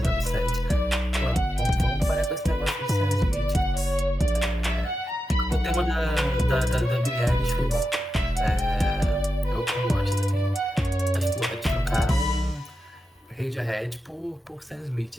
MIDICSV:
0, 0, Header, 1, 4, 480
1, 0, Start_track
1, 0, Key_signature, 2, "minor"
1, 0, Tempo, 437956
1, 50, Time_signature, 4, 2, 24, 8
1, 15357, End_track
2, 0, Start_track
2, 0, Title_t, "Violin section"
2, 0, Program_c, 0, 48
2, 50, Note_on_c, 0, 76, 88
2, 256, Note_off_c, 0, 76, 0
2, 290, Note_on_c, 0, 71, 82
2, 741, Note_off_c, 0, 71, 0
2, 771, Note_on_c, 0, 74, 78
2, 976, Note_off_c, 0, 74, 0
2, 1250, Note_on_c, 0, 76, 81
2, 1456, Note_off_c, 0, 76, 0
2, 1490, Note_on_c, 0, 78, 85
2, 1696, Note_off_c, 0, 78, 0
2, 1731, Note_on_c, 0, 79, 86
2, 1936, Note_off_c, 0, 79, 0
2, 1970, Note_on_c, 0, 79, 91
2, 2176, Note_off_c, 0, 79, 0
2, 2209, Note_on_c, 0, 74, 82
2, 2661, Note_off_c, 0, 74, 0
2, 2691, Note_on_c, 0, 71, 86
2, 3606, Note_off_c, 0, 71, 0
2, 3650, Note_on_c, 0, 74, 78
2, 3856, Note_off_c, 0, 74, 0
2, 3890, Note_on_c, 0, 78, 93
2, 4096, Note_off_c, 0, 78, 0
2, 4129, Note_on_c, 0, 73, 88
2, 4581, Note_off_c, 0, 73, 0
2, 4609, Note_on_c, 0, 74, 80
2, 4815, Note_off_c, 0, 74, 0
2, 5089, Note_on_c, 0, 76, 74
2, 5295, Note_off_c, 0, 76, 0
2, 5329, Note_on_c, 0, 78, 89
2, 5535, Note_off_c, 0, 78, 0
2, 5570, Note_on_c, 0, 82, 83
2, 5776, Note_off_c, 0, 82, 0
2, 5809, Note_on_c, 0, 83, 94
2, 6015, Note_off_c, 0, 83, 0
2, 6049, Note_on_c, 0, 78, 83
2, 6501, Note_off_c, 0, 78, 0
2, 6529, Note_on_c, 0, 71, 86
2, 7446, Note_off_c, 0, 71, 0
2, 7489, Note_on_c, 0, 73, 84
2, 7695, Note_off_c, 0, 73, 0
2, 7729, Note_on_c, 0, 76, 87
2, 7935, Note_off_c, 0, 76, 0
2, 7970, Note_on_c, 0, 71, 80
2, 8421, Note_off_c, 0, 71, 0
2, 8450, Note_on_c, 0, 74, 79
2, 8656, Note_off_c, 0, 74, 0
2, 8929, Note_on_c, 0, 76, 85
2, 9135, Note_off_c, 0, 76, 0
2, 9170, Note_on_c, 0, 78, 86
2, 9376, Note_off_c, 0, 78, 0
2, 9409, Note_on_c, 0, 79, 86
2, 9616, Note_off_c, 0, 79, 0
2, 9649, Note_on_c, 0, 79, 94
2, 9855, Note_off_c, 0, 79, 0
2, 9889, Note_on_c, 0, 74, 84
2, 10341, Note_off_c, 0, 74, 0
2, 10370, Note_on_c, 0, 71, 85
2, 11286, Note_off_c, 0, 71, 0
2, 11329, Note_on_c, 0, 74, 78
2, 11535, Note_off_c, 0, 74, 0
2, 11569, Note_on_c, 0, 78, 93
2, 11776, Note_off_c, 0, 78, 0
2, 11810, Note_on_c, 0, 73, 88
2, 12261, Note_off_c, 0, 73, 0
2, 12290, Note_on_c, 0, 74, 82
2, 12496, Note_off_c, 0, 74, 0
2, 12769, Note_on_c, 0, 76, 77
2, 12975, Note_off_c, 0, 76, 0
2, 13010, Note_on_c, 0, 78, 89
2, 13216, Note_off_c, 0, 78, 0
2, 13250, Note_on_c, 0, 83, 88
2, 13473, Note_off_c, 0, 83, 0
2, 15357, End_track
3, 0, Start_track
3, 0, Title_t, "808-style bass"
3, 0, Program_c, 1, 38
3, 51, Note_on_c, 1, 28, 111
3, 741, Note_off_c, 1, 28, 0
3, 770, Note_on_c, 1, 35, 102
3, 1461, Note_off_c, 1, 35, 0
3, 1489, Note_on_c, 1, 31, 109
3, 1835, Note_off_c, 1, 31, 0
3, 1851, Note_on_c, 1, 28, 106
3, 1966, Note_off_c, 1, 28, 0
3, 1970, Note_on_c, 1, 31, 117
3, 2201, Note_off_c, 1, 31, 0
3, 2210, Note_on_c, 1, 31, 104
3, 2440, Note_off_c, 1, 31, 0
3, 2690, Note_on_c, 1, 31, 103
3, 2920, Note_off_c, 1, 31, 0
3, 3170, Note_on_c, 1, 43, 103
3, 3515, Note_off_c, 1, 43, 0
3, 3529, Note_on_c, 1, 31, 107
3, 3875, Note_off_c, 1, 31, 0
3, 3890, Note_on_c, 1, 30, 115
3, 4581, Note_off_c, 1, 30, 0
3, 4609, Note_on_c, 1, 34, 106
3, 5301, Note_off_c, 1, 34, 0
3, 5810, Note_on_c, 1, 35, 112
3, 6040, Note_off_c, 1, 35, 0
3, 6049, Note_on_c, 1, 35, 105
3, 6530, Note_on_c, 1, 34, 99
3, 6546, Note_off_c, 1, 35, 0
3, 6986, Note_off_c, 1, 34, 0
3, 7010, Note_on_c, 1, 35, 105
3, 7471, Note_off_c, 1, 35, 0
3, 7969, Note_on_c, 1, 28, 107
3, 8546, Note_off_c, 1, 28, 0
3, 8930, Note_on_c, 1, 28, 105
3, 9276, Note_off_c, 1, 28, 0
3, 9289, Note_on_c, 1, 28, 104
3, 9635, Note_off_c, 1, 28, 0
3, 9650, Note_on_c, 1, 31, 116
3, 9880, Note_off_c, 1, 31, 0
3, 9889, Note_on_c, 1, 31, 107
3, 10465, Note_off_c, 1, 31, 0
3, 10850, Note_on_c, 1, 43, 107
3, 11541, Note_off_c, 1, 43, 0
3, 11809, Note_on_c, 1, 42, 108
3, 12385, Note_off_c, 1, 42, 0
3, 12770, Note_on_c, 1, 30, 103
3, 13115, Note_off_c, 1, 30, 0
3, 13130, Note_on_c, 1, 30, 103
3, 13245, Note_off_c, 1, 30, 0
3, 13250, Note_on_c, 1, 35, 108
3, 13696, Note_off_c, 1, 35, 0
3, 15357, End_track
4, 0, Start_track
4, 0, Title_t, "Drums"
4, 50, Note_on_c, 9, 36, 113
4, 50, Note_on_c, 9, 42, 87
4, 160, Note_off_c, 9, 36, 0
4, 160, Note_off_c, 9, 42, 0
4, 290, Note_on_c, 9, 42, 80
4, 400, Note_off_c, 9, 42, 0
4, 531, Note_on_c, 9, 42, 77
4, 640, Note_off_c, 9, 42, 0
4, 770, Note_on_c, 9, 36, 89
4, 770, Note_on_c, 9, 42, 68
4, 880, Note_off_c, 9, 36, 0
4, 880, Note_off_c, 9, 42, 0
4, 1010, Note_on_c, 9, 39, 123
4, 1010, Note_on_c, 9, 42, 80
4, 1119, Note_off_c, 9, 39, 0
4, 1120, Note_off_c, 9, 42, 0
4, 1250, Note_on_c, 9, 39, 97
4, 1250, Note_on_c, 9, 42, 82
4, 1360, Note_off_c, 9, 39, 0
4, 1360, Note_off_c, 9, 42, 0
4, 1489, Note_on_c, 9, 36, 104
4, 1490, Note_on_c, 9, 42, 82
4, 1599, Note_off_c, 9, 36, 0
4, 1600, Note_off_c, 9, 42, 0
4, 1730, Note_on_c, 9, 42, 49
4, 1810, Note_off_c, 9, 42, 0
4, 1810, Note_on_c, 9, 42, 62
4, 1851, Note_on_c, 9, 36, 99
4, 1890, Note_off_c, 9, 42, 0
4, 1890, Note_on_c, 9, 42, 74
4, 1960, Note_off_c, 9, 36, 0
4, 1970, Note_on_c, 9, 36, 113
4, 1971, Note_off_c, 9, 42, 0
4, 1971, Note_on_c, 9, 42, 85
4, 2080, Note_off_c, 9, 36, 0
4, 2080, Note_off_c, 9, 42, 0
4, 2210, Note_on_c, 9, 36, 105
4, 2210, Note_on_c, 9, 46, 77
4, 2320, Note_off_c, 9, 36, 0
4, 2320, Note_off_c, 9, 46, 0
4, 2450, Note_on_c, 9, 42, 76
4, 2560, Note_off_c, 9, 42, 0
4, 2690, Note_on_c, 9, 36, 91
4, 2690, Note_on_c, 9, 42, 67
4, 2800, Note_off_c, 9, 36, 0
4, 2800, Note_off_c, 9, 42, 0
4, 2930, Note_on_c, 9, 39, 123
4, 2930, Note_on_c, 9, 42, 82
4, 3040, Note_off_c, 9, 39, 0
4, 3040, Note_off_c, 9, 42, 0
4, 3170, Note_on_c, 9, 42, 82
4, 3280, Note_off_c, 9, 42, 0
4, 3410, Note_on_c, 9, 42, 82
4, 3520, Note_off_c, 9, 42, 0
4, 3529, Note_on_c, 9, 36, 103
4, 3639, Note_off_c, 9, 36, 0
4, 3649, Note_on_c, 9, 42, 78
4, 3759, Note_off_c, 9, 42, 0
4, 3889, Note_on_c, 9, 42, 84
4, 3890, Note_on_c, 9, 36, 116
4, 3999, Note_off_c, 9, 36, 0
4, 3999, Note_off_c, 9, 42, 0
4, 4129, Note_on_c, 9, 46, 74
4, 4239, Note_off_c, 9, 46, 0
4, 4369, Note_on_c, 9, 42, 76
4, 4479, Note_off_c, 9, 42, 0
4, 4609, Note_on_c, 9, 36, 91
4, 4609, Note_on_c, 9, 42, 56
4, 4689, Note_off_c, 9, 42, 0
4, 4689, Note_on_c, 9, 42, 56
4, 4719, Note_off_c, 9, 36, 0
4, 4769, Note_off_c, 9, 42, 0
4, 4769, Note_on_c, 9, 42, 58
4, 4849, Note_on_c, 9, 39, 125
4, 4850, Note_off_c, 9, 42, 0
4, 4850, Note_on_c, 9, 42, 81
4, 4959, Note_off_c, 9, 39, 0
4, 4959, Note_off_c, 9, 42, 0
4, 5089, Note_on_c, 9, 39, 95
4, 5089, Note_on_c, 9, 42, 83
4, 5199, Note_off_c, 9, 39, 0
4, 5199, Note_off_c, 9, 42, 0
4, 5810, Note_on_c, 9, 36, 113
4, 5810, Note_on_c, 9, 42, 83
4, 5919, Note_off_c, 9, 36, 0
4, 5919, Note_off_c, 9, 42, 0
4, 6049, Note_on_c, 9, 36, 103
4, 6049, Note_on_c, 9, 42, 73
4, 6159, Note_off_c, 9, 36, 0
4, 6159, Note_off_c, 9, 42, 0
4, 6290, Note_on_c, 9, 42, 86
4, 6399, Note_off_c, 9, 42, 0
4, 6769, Note_on_c, 9, 39, 123
4, 6769, Note_on_c, 9, 42, 82
4, 6879, Note_off_c, 9, 39, 0
4, 6879, Note_off_c, 9, 42, 0
4, 7009, Note_on_c, 9, 42, 75
4, 7010, Note_on_c, 9, 36, 91
4, 7119, Note_off_c, 9, 36, 0
4, 7119, Note_off_c, 9, 42, 0
4, 7250, Note_on_c, 9, 42, 80
4, 7310, Note_off_c, 9, 42, 0
4, 7310, Note_on_c, 9, 42, 70
4, 7370, Note_off_c, 9, 42, 0
4, 7370, Note_on_c, 9, 42, 57
4, 7430, Note_off_c, 9, 42, 0
4, 7430, Note_on_c, 9, 42, 46
4, 7539, Note_off_c, 9, 42, 0
4, 7730, Note_on_c, 9, 42, 84
4, 7839, Note_off_c, 9, 42, 0
4, 7969, Note_on_c, 9, 36, 102
4, 7970, Note_on_c, 9, 42, 70
4, 8079, Note_off_c, 9, 36, 0
4, 8079, Note_off_c, 9, 42, 0
4, 8210, Note_on_c, 9, 42, 82
4, 8320, Note_off_c, 9, 42, 0
4, 8450, Note_on_c, 9, 42, 57
4, 8450, Note_on_c, 9, 46, 53
4, 8560, Note_off_c, 9, 42, 0
4, 8560, Note_off_c, 9, 46, 0
4, 8570, Note_on_c, 9, 42, 57
4, 8680, Note_off_c, 9, 42, 0
4, 8690, Note_on_c, 9, 39, 123
4, 8690, Note_on_c, 9, 42, 84
4, 8800, Note_off_c, 9, 39, 0
4, 8800, Note_off_c, 9, 42, 0
4, 8930, Note_on_c, 9, 36, 90
4, 8930, Note_on_c, 9, 39, 97
4, 9039, Note_off_c, 9, 36, 0
4, 9040, Note_off_c, 9, 39, 0
4, 9170, Note_on_c, 9, 42, 79
4, 9279, Note_off_c, 9, 42, 0
4, 9289, Note_on_c, 9, 36, 101
4, 9399, Note_off_c, 9, 36, 0
4, 9409, Note_on_c, 9, 42, 83
4, 9519, Note_off_c, 9, 42, 0
4, 9649, Note_on_c, 9, 42, 86
4, 9650, Note_on_c, 9, 36, 109
4, 9759, Note_off_c, 9, 36, 0
4, 9759, Note_off_c, 9, 42, 0
4, 9889, Note_on_c, 9, 36, 109
4, 9889, Note_on_c, 9, 42, 70
4, 9999, Note_off_c, 9, 36, 0
4, 9999, Note_off_c, 9, 42, 0
4, 10130, Note_on_c, 9, 42, 85
4, 10239, Note_off_c, 9, 42, 0
4, 10609, Note_on_c, 9, 39, 124
4, 10609, Note_on_c, 9, 42, 84
4, 10719, Note_off_c, 9, 39, 0
4, 10719, Note_off_c, 9, 42, 0
4, 10850, Note_on_c, 9, 36, 95
4, 10850, Note_on_c, 9, 42, 78
4, 10959, Note_off_c, 9, 36, 0
4, 10959, Note_off_c, 9, 42, 0
4, 11090, Note_on_c, 9, 42, 84
4, 11150, Note_off_c, 9, 42, 0
4, 11150, Note_on_c, 9, 42, 68
4, 11210, Note_off_c, 9, 42, 0
4, 11210, Note_on_c, 9, 42, 59
4, 11270, Note_off_c, 9, 42, 0
4, 11270, Note_on_c, 9, 42, 47
4, 11379, Note_off_c, 9, 42, 0
4, 11570, Note_on_c, 9, 42, 85
4, 11679, Note_off_c, 9, 42, 0
4, 11809, Note_on_c, 9, 36, 104
4, 11810, Note_on_c, 9, 39, 62
4, 11810, Note_on_c, 9, 42, 44
4, 11889, Note_off_c, 9, 42, 0
4, 11889, Note_on_c, 9, 42, 52
4, 11919, Note_off_c, 9, 36, 0
4, 11920, Note_off_c, 9, 39, 0
4, 11969, Note_off_c, 9, 42, 0
4, 11969, Note_on_c, 9, 42, 56
4, 12050, Note_off_c, 9, 42, 0
4, 12050, Note_on_c, 9, 42, 65
4, 12129, Note_off_c, 9, 42, 0
4, 12129, Note_on_c, 9, 42, 69
4, 12209, Note_off_c, 9, 42, 0
4, 12209, Note_on_c, 9, 42, 76
4, 12289, Note_off_c, 9, 42, 0
4, 12289, Note_on_c, 9, 42, 70
4, 12350, Note_off_c, 9, 42, 0
4, 12350, Note_on_c, 9, 42, 61
4, 12409, Note_off_c, 9, 42, 0
4, 12409, Note_on_c, 9, 42, 51
4, 12470, Note_off_c, 9, 42, 0
4, 12470, Note_on_c, 9, 42, 41
4, 12529, Note_off_c, 9, 42, 0
4, 12529, Note_on_c, 9, 39, 127
4, 12529, Note_on_c, 9, 42, 80
4, 12639, Note_off_c, 9, 39, 0
4, 12639, Note_off_c, 9, 42, 0
4, 12770, Note_on_c, 9, 36, 91
4, 12770, Note_on_c, 9, 39, 99
4, 12879, Note_off_c, 9, 36, 0
4, 12880, Note_off_c, 9, 39, 0
4, 13010, Note_on_c, 9, 42, 49
4, 13090, Note_off_c, 9, 42, 0
4, 13090, Note_on_c, 9, 42, 68
4, 13130, Note_on_c, 9, 36, 106
4, 13171, Note_off_c, 9, 42, 0
4, 13171, Note_on_c, 9, 42, 86
4, 13239, Note_off_c, 9, 36, 0
4, 13250, Note_on_c, 9, 36, 112
4, 13250, Note_on_c, 9, 49, 91
4, 13280, Note_off_c, 9, 42, 0
4, 13359, Note_off_c, 9, 36, 0
4, 13360, Note_off_c, 9, 49, 0
4, 15357, End_track
0, 0, End_of_file